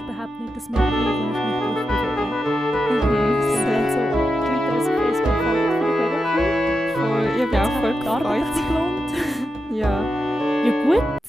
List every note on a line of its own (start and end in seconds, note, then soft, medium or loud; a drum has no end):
0.00 0.44 B2 medium
0.00 0.44 B2 soft
0.00 0.71 B3 soft
0.00 0.54 D4 medium
0.00 0.72 D4 soft
0.00 0.20 B4 medium
0.47 frame drum soft
0.73 2.42 B2 medium
0.73 2.47 B2 medium
0.73 2.97 B3 medium
0.73 2.97 D4 soft
0.73 1.29 D4 medium
0.73 2.98 F#4 medium
0.73 frame drum medium
0.77 0.90 F#4 loud
0.91 1.05 A4 medium
1.05 1.12 G#4 medium
1.20 1.33 E4 medium
1.33 1.88 D4 medium
1.33 1.60 F#4 medium
1.60 1.67 G#4 medium
1.76 1.82 A4 loud
1.88 3.04 D4 medium
1.88 2.05 B4 loud
1.88 frame drum medium
2.04 2.16 A4 medium
2.16 2.23 G#4 loud
2.16 frame drum soft
2.31 2.44 B4 medium
2.44 2.98 D3 medium
2.44 3.01 D3 medium
2.44 2.72 A4 loud
2.72 2.89 B4 loud
2.72 frame drum medium
2.87 3.00 A4 loud
2.98 4.72 C#3 medium
2.98 4.67 C#3 medium
2.98 4.09 G#3 medium
2.98 4.10 C#4 medium
2.98 4.11 E4 medium
2.98 4.14 E4 loud
2.98 3.56 G#4 loud
2.98 frame drum medium
3.56 4.15 F#4 loud
4.10 4.67 G#3 medium
4.10 5.22 C#4 medium
4.10 5.22 E4 medium
4.10 4.84 E4 loud
4.10 frame drum medium
4.15 5.24 E4 medium
4.42 frame drum medium
4.70 5.27 D3 medium
4.70 5.22 D3 medium
4.85 4.99 F#4 loud
4.97 5.12 G#4 loud
4.97 frame drum medium
5.12 5.27 A4 loud
5.23 6.95 E3 medium
5.23 6.92 E3 medium
5.23 6.90 G#3 medium
5.23 6.91 B3 medium
5.23 7.49 E4 medium
5.23 5.42 G#4 loud
5.23 frame drum medium
5.28 5.82 E4 loud
5.40 5.53 B4 loud
5.53 5.71 A4 loud
5.69 5.83 F#4 loud
5.82 6.94 E4 loud
5.82 6.09 G#4 medium
6.10 6.23 A4 medium
6.24 6.39 B4 loud
6.38 6.96 C#5 loud
6.38 frame drum soft
6.67 frame drum medium
6.95 7.29 C#3 medium
6.95 7.32 C#3 medium
6.95 7.57 E4 medium
6.95 7.09 B4 medium
7.10 7.24 G#4 medium
7.24 7.38 A4 loud
7.24 frame drum medium
7.39 7.54 B4 medium
7.51 9.51 B2 medium
7.51 8.07 B3 soft
7.51 8.08 D4 medium
7.51 8.12 D4 medium
7.51 7.91 C#5 loud
7.51 frame drum medium
8.08 9.78 B3 soft
8.08 9.79 D4 medium
8.08 9.22 B4 medium
8.13 9.62 D4 medium
8.68 frame drum medium
8.97 frame drum medium
9.55 frame drum soft
9.81 10.42 B2 medium
9.81 10.37 B2 soft
9.81 10.92 B3 soft
9.81 10.93 D4 soft
9.81 10.98 D4 medium
9.81 10.93 F#4 soft
9.81 10.37 F#4 medium
9.81 frame drum medium
10.40 10.93 D3 medium
10.40 10.98 D3 medium
10.40 10.99 C#5 medium
10.94 11.18 C#3 medium
10.94 11.18 C#3 soft
10.94 11.18 G#3 medium
10.94 11.18 C#4 soft
10.94 11.18 E4 soft
10.94 11.18 E4 medium
10.94 11.18 B4 medium
10.94 frame drum soft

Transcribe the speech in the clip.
überhaupt nicht das Metier, wo ich mich darauf bewege. Mhm, dass dann gerade so die Leute uns auf Facebook folgen, finde ich mega cool. Voll, ich habe mich auch voll gefreut. Arbeit ein bisschen gelohnt. ja. Ja gut,